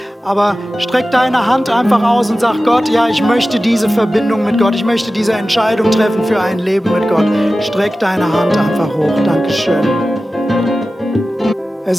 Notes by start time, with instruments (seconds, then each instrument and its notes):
0.49 nylon-string guitar F3
0.67 nylon-string guitar C5
0.74 nylon-string guitar F#5
1.00 nylon-string guitar F5
1.16 nylon-string guitar C4 D#5
1.30 nylon-string guitar F5
1.50 nylon-string guitar F3
1.67 nylon-string guitar F#3
1.84 nylon-string guitar G#3 G#4 A#4 D#5
2.02 nylon-string guitar D#5
2.30 nylon-string guitar F#5
2.35 nylon-string guitar A#4
2.47 nylon-string guitar D#4 A5
2.58 nylon-string guitar A#5
2.72 nylon-string guitar A5
2.77 nylon-string guitar A#5
2.83 nylon-string guitar A5
2.94 nylon-string guitar A#5
3.10 nylon-string guitar A5
3.17 nylon-string guitar C#4
3.24 nylon-string guitar F#5
3.35 nylon-string guitar F4 F5
3.49 nylon-string guitar D#5
3.61 nylon-string guitar C#5
3.69 nylon-string guitar F4 D#5
3.84 nylon-string guitar G#3 F5
3.98 nylon-string guitar F#5
4.12 nylon-string guitar F5
4.17 nylon-string guitar C#4
4.34 nylon-string guitar C4
4.45 nylon-string guitar F#5
4.50 nylon-string guitar A#3 F5
4.62 nylon-string guitar D#5
4.73 nylon-string guitar F5
5.02 nylon-string guitar C#5
5.18 nylon-string guitar F3
5.32 nylon-string guitar F#5
5.55 nylon-string guitar F5
5.68 nylon-string guitar A#4 C#5
5.84 nylon-string guitar F3 A3 C4 F4 A4
5.93 nylon-string guitar A#4
6.01 nylon-string guitar A4
6.17 nylon-string guitar C4 F4 A4
6.29 nylon-string guitar A#4
6.40 nylon-string guitar C5
6.51 muted nylon-string guitar stroke
6.84 nylon-string guitar A3 C4 F4 A4 C5
7.00 nylon-string guitar C4 F4 A4
7.17 nylon-string guitar G#3 D#4 G#4 A#4 D#5
7.27 nylon-string guitar C5
7.34 nylon-string guitar D5
7.50 nylon-string guitar G#4 A#4 D#5
7.59 nylon-string guitar D#5
7.67 nylon-string guitar D5
7.84 nylon-string guitar D#5, muted nylon-string guitar stroke
7.91 nylon-string guitar F5
8.01 nylon-string guitar D#5
8.17 nylon-string guitar D#4 G#4 A#4 D#5
8.33 nylon-string guitar G#4 A#4 D5 D#5
8.50 nylon-string guitar C#3 F3 G#3 C#4 F4 C#5
8.67 nylon-string guitar G#3 C#4 F4 C#5
8.84 muted nylon-string guitar stroke
9.01 nylon-string guitar G#3 C#4 C#5
9.09 nylon-string guitar D#5
9.16 nylon-string guitar C#3 F3 G#3 C#4 F4 C#5
9.33 nylon-string guitar G#3 C#4 F4 C#5
9.49 nylon-string guitar C#5, muted nylon-string guitar stroke
9.58 nylon-string guitar D#5
9.66 nylon-string guitar G#3 C#4 F4 C#5
9.82 nylon-string guitar A#2 F3 A#3 C#4 F4 C5 C#5
9.99 nylon-string guitar A#3 C#4 F4 C5
10.16 muted nylon-string guitar stroke
10.33 nylon-string guitar A#3 C#4 F4 C5
10.49 nylon-string guitar A#2 F3 A#3 C#4 F4 C5
10.58 nylon-string guitar A#4
10.65 nylon-string guitar A#3 C#4 F4 A#4 C5
10.81 muted nylon-string guitar stroke
10.99 nylon-string guitar A#3 C#4
11.15 muted nylon-string guitar stroke
11.39 nylon-string guitar A3 C4 F4 A4
11.44 nylon-string guitar A3 C4 F4 A4
11.48 nylon-string guitar F3 A3